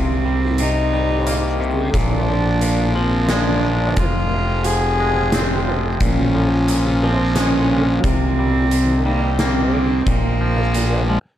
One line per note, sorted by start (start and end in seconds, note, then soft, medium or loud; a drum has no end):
0.00 1.90 C2 medium
0.00 0.59 C3 medium
0.00 0.63 C4 medium
0.00 1.93 C4 medium
0.00 1.93 G4 medium
0.00 3.94 A#4 medium
0.00 1.93 D#5 medium
0.25 0.92 G3 soft
0.58 1.59 C3 medium
0.58 1.62 D#4 medium
0.58 closed hi-hat soft
0.93 1.95 G3 medium
1.27 1.95 A#3 medium
1.27 closed hi-hat medium
1.60 1.94 C3 medium
1.93 3.94 A#1 medium
1.93 2.61 A#2 medium
1.93 3.96 D4 medium
1.93 2.93 D4 medium
1.93 5.97 G#4 medium
1.93 3.96 F5 medium
1.93 kick medium
1.93 closed hi-hat soft
2.29 2.95 F3 soft
2.61 3.63 A#2 medium
2.61 closed hi-hat soft
2.95 4.66 F3 medium
2.95 3.33 C4 medium
3.29 5.00 G#3 medium
3.29 4.01 D4 medium
3.29 snare medium
3.29 closed hi-hat soft
3.64 3.98 A#2 soft
3.97 5.97 F1 medium
3.97 5.67 F2 medium
3.97 5.99 F4 medium
3.97 4.68 F4 medium
3.97 5.99 C5 medium
3.97 5.99 G5 medium
3.97 kick medium
3.97 closed hi-hat soft
4.33 6.02 C3 soft
4.64 5.66 F3 medium
4.64 5.68 G#4 medium
4.64 closed hi-hat soft
5.00 6.02 G#3 medium
5.32 6.02 C4 medium
5.32 snare medium
5.32 closed hi-hat medium
5.68 6.01 F3 soft
6.00 8.00 A#1 medium
6.00 6.68 A#2 medium
6.00 8.02 F4 medium
6.00 11.20 A#4 medium
6.00 8.03 F5 medium
6.00 8.03 G#5 medium
6.00 kick medium
6.00 closed hi-hat soft
6.05 7.07 C#4 medium
6.35 7.02 F3 soft
6.68 7.70 A#2 medium
6.68 closed hi-hat soft
7.03 8.05 F3 medium
7.03 7.37 C4 medium
7.36 8.05 G#3 soft
7.36 8.01 C#4 medium
7.36 snare medium
7.36 closed hi-hat medium
7.71 8.05 A#2 medium
8.04 10.03 C2 medium
8.04 8.71 C3 medium
8.04 9.02 C4 medium
8.04 10.05 D#4 medium
8.04 10.05 C5 medium
8.04 10.05 G5 medium
8.04 kick medium
8.04 closed hi-hat soft
8.39 9.05 G3 soft
8.71 9.72 C3 medium
8.71 closed hi-hat soft
9.06 10.07 G3 medium
9.06 9.38 A#3 medium
9.39 10.07 A#3 soft
9.39 10.10 C4 medium
9.39 snare medium
9.39 closed hi-hat soft
9.73 10.06 C3 medium
10.06 11.20 A#1 medium
10.06 10.74 A#2 medium
10.06 11.09 A#3 medium
10.06 11.20 F4 medium
10.06 11.20 D5 medium
10.06 11.20 G#5 medium
10.06 kick medium
10.06 closed hi-hat soft
10.41 11.09 F3 soft
10.74 11.20 A#2 medium
10.74 closed hi-hat soft
11.09 11.20 F3 medium
11.09 11.20 G#3 medium